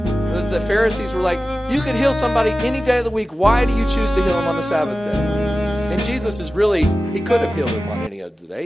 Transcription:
0.00 0.96 G#3 medium
0.04 1.70 G#1 medium
0.04 3.42 F3 soft
0.04 3.44 A#3 soft
0.04 3.45 C4 soft
0.04 brush sweep soft
0.04 snare soft
0.08 3.45 D#4 soft
0.08 3.46 G#4 soft
0.90 snare soft
0.90 hi-hat pedal soft
0.95 1.76 C4 medium
1.75 3.11 C2 medium
1.75 3.12 D#4 medium
1.75 brush sweep soft
2.59 snare soft
2.59 hi-hat pedal soft
3.14 muted upright bass stroke soft
3.43 4.25 G1 medium
3.43 5.13 F3 soft
3.43 5.13 A#3 soft
3.43 4.87 C#4 medium
3.43 5.14 C#4 soft
3.43 5.14 F4 soft
3.43 5.14 G4 soft
3.43 brush sweep soft
4.28 5.09 A#1 medium
4.28 snare soft
4.28 hi-hat pedal soft
4.85 6.54 G#3 medium
5.13 6.78 C2 medium
5.13 6.83 E3 soft
5.13 6.83 A#3 soft
5.13 6.81 C4 soft
5.13 6.83 D#4 soft
5.13 6.84 G#4 soft
5.13 brush sweep soft
5.13 snare soft
5.97 6.37 A#4 soft
5.97 snare soft
5.97 hi-hat pedal soft
6.21 6.56 C5 soft
6.40 6.67 D#5 soft
6.61 6.91 E5 soft
6.81 8.07 F2 medium
6.81 8.07 D#3 medium
6.81 8.07 F3 soft
6.81 8.07 G#3 medium
6.81 8.07 G#3 soft
6.81 8.07 C4 soft
6.81 8.07 D#4 soft
6.81 brush sweep soft
6.81 snare soft
6.85 8.07 G4 soft
7.30 7.54 A#3 medium
7.53 7.75 G3 medium
7.66 snare soft
7.66 hi-hat pedal medium
7.73 7.96 G#3 medium
7.94 8.07 C4 medium

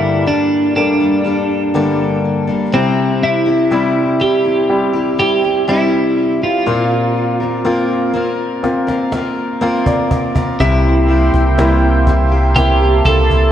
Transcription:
0.00 0.27 G2 medium
0.00 2.69 G2 medium
0.00 0.27 D3 medium
0.00 0.25 G3 medium
0.00 0.73 G3 soft
0.00 0.73 A3 soft
0.00 0.26 A#3 medium
0.00 0.74 A#3 soft
0.00 0.27 D4 medium
0.00 0.27 E4 medium
0.00 0.28 A4 medium
0.26 1.01 G3 medium
0.26 1.01 A#3 medium
0.26 1.00 D4 medium
0.26 0.99 A4 medium
0.76 1.72 G3 soft
0.76 1.72 A3 soft
0.76 1.72 A#3 soft
0.76 2.20 D4 medium
1.00 1.23 G3 soft
1.00 1.25 A#3 soft
1.00 1.26 D4 soft
1.00 1.25 A4 soft
1.25 1.74 G3 soft
1.25 1.74 A#3 soft
1.25 1.75 D4 soft
1.25 1.75 A4 medium
1.74 2.48 G2 medium
1.74 2.48 D3 medium
1.74 2.70 G3 soft
1.74 2.49 G3 medium
1.74 2.70 A3 soft
1.74 2.70 A#3 soft
1.74 2.48 A#3 medium
1.74 2.47 D4 medium
1.74 2.46 A4 medium
2.47 2.72 G3 soft
2.47 2.73 A#3 soft
2.47 2.73 D4 soft
2.47 2.73 A4 soft
2.72 3.47 C3 medium
2.72 6.63 C3 medium
2.72 3.47 G3 medium
2.72 3.47 C4 medium
2.72 3.46 E4 medium
2.72 3.45 G4 medium
3.23 4.24 E4 medium
3.46 3.71 C4 soft
3.46 3.71 E4 soft
3.46 3.71 G4 soft
3.71 4.20 C3 medium
3.71 4.67 G3 soft
3.71 4.18 G3 medium
3.71 4.67 C4 soft
3.71 4.20 C4 medium
3.71 4.67 E4 soft
3.71 4.21 E4 medium
3.71 4.21 G4 medium
4.20 4.45 G3 medium
4.20 4.45 C4 soft
4.20 4.45 E4 medium
4.20 4.43 G4 medium
4.44 4.95 C4 soft
4.44 4.94 E4 soft
4.44 4.92 G4 soft
4.69 5.65 G3 soft
4.69 5.65 C4 soft
4.69 5.66 E4 soft
4.93 5.18 C4 soft
4.93 5.19 E4 soft
4.93 5.18 G4 soft
5.18 5.43 G3 soft
5.18 5.44 C4 soft
5.18 5.43 E4 medium
5.18 5.42 G4 medium
5.43 5.68 C4 soft
5.43 5.68 E4 soft
5.43 5.68 G4 soft
5.68 6.42 C3 medium
5.68 6.63 G3 soft
5.68 6.42 G3 medium
5.68 6.64 C4 soft
5.68 6.42 C4 medium
5.68 6.64 E4 soft
5.68 6.42 E4 medium
5.68 6.40 G4 medium
6.41 6.66 C4 soft
6.41 6.67 E4 soft
6.41 9.58 F4 medium
6.41 6.66 G4 soft
6.66 10.56 A#2 medium
6.66 7.40 A#3 medium
6.66 7.41 C4 medium
6.66 7.40 F4 medium
6.66 7.39 A#4 medium
7.40 7.64 C4 soft
7.40 7.65 F4 soft
7.40 7.65 A#4 soft
7.64 8.12 A#3 medium
7.64 8.60 A#3 soft
7.64 8.61 C4 soft
7.64 8.14 C4 medium
7.64 8.61 F4 soft
7.64 8.14 F4 medium
7.64 8.15 A#4 medium
8.13 8.88 A#3 medium
8.13 8.88 C4 medium
8.13 8.88 F4 medium
8.13 8.86 A#4 medium
8.63 9.59 A#3 soft
8.63 9.59 C4 soft
8.63 9.59 F4 soft
8.63 cajon slap soft
8.87 9.11 C4 soft
8.87 9.12 F4 soft
8.87 9.12 A#4 soft
8.87 cajon slap soft
9.12 9.60 A#3 soft
9.12 9.61 C4 medium
9.12 9.61 F4 medium
9.12 9.62 A#4 medium
9.12 cajon slap medium
9.61 10.35 A#3 medium
9.61 10.57 A#3 soft
9.61 10.57 C4 soft
9.61 10.36 C4 medium
9.61 10.57 F4 soft
9.61 10.35 F4 medium
9.61 10.33 A#4 medium
9.61 9.85 F5 soft
9.86 10.56 D5 medium
9.86 cajon bass medium
10.11 cajon bass medium
10.35 10.60 C4 soft
10.35 10.61 F4 soft
10.35 10.60 A#4 soft
10.35 cajon bass medium
10.60 11.30 C2 medium
10.60 11.09 C3 medium
10.60 13.51 C3 medium
10.60 11.07 G3 medium
10.60 11.08 A#3 medium
10.60 13.51 A#3 medium
10.60 11.09 E4 medium
10.60 11.10 G4 medium
10.60 13.51 E5 medium
10.60 12.56 G5 medium
10.60 13.51 C6 medium
10.60 cajon bass medium
11.09 11.57 G3 soft
11.09 11.58 A#3 soft
11.09 11.58 E4 soft
11.09 11.59 G4 soft
11.34 13.02 C2 medium
11.34 cajon bass soft
11.58 12.07 C3 medium
11.58 12.06 G3 medium
11.58 12.54 A#3 soft
11.58 12.07 A#3 medium
11.58 12.54 C4 soft
11.58 12.54 E4 soft
11.58 12.08 E4 medium
11.58 12.08 G4 medium
11.58 cajon slap medium
12.07 12.32 G3 medium
12.07 12.32 A#3 medium
12.07 12.32 E4 medium
12.07 12.30 G4 medium
12.07 cajon bass medium
12.32 12.83 A#3 soft
12.32 12.81 E4 soft
12.32 12.80 G4 soft
12.56 13.51 A#3 soft
12.56 13.51 C4 soft
12.56 13.51 E4 soft
12.56 13.05 G4 medium
12.56 13.51 A5 medium
12.56 cajon bass medium
12.81 13.05 A#3 soft
12.81 13.07 E4 soft
12.81 13.06 G4 soft
13.05 13.51 C2 medium
13.05 13.51 G3 soft
13.05 13.51 A#3 soft
13.05 13.51 E4 medium
13.05 13.51 G4 medium
13.05 13.51 A4 medium
13.05 cajon bass medium
13.31 cajon bass soft

